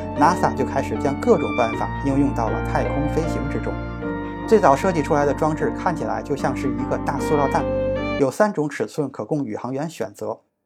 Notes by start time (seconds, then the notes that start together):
Already playing: F#1 F#2 D3 A3 A4 D5 D#5 A5
0.16 A3 D4 F#4 D5 A#5
0.56 D4 A4 A5
0.95 A3 D4 A4 F#5
1.33 D4 A4 D6
1.72 A#1 A#2 F3 D4 D5 A#5
2.10 D4 F4 A5
2.47 A#3 D4 F4 A#4 G5
2.85 D4 F4 C5
3.23 A#3 D4 F4 D5 F5
3.65 D4 F4
4.02 G1 G2 A#4 A#5
4.42 D4 F4
4.82 A#3 D4 F4
5.20 D4 F4
5.59 A#3 D4 F4
5.99 D4 F4
6.39 G1 G2 D3 D4
6.78 C4 D4 G4
7.18 A#3 D4 G4 A#4
7.57 D4 G4 C5
7.96 A#3 D4 G4 A4 D5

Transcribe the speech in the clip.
，NASA 就开始将各种办法应用到了太空飞行之中。最早设计出来的装置看起来就像是一个大塑料袋。有三种尺寸可供宇航员选择。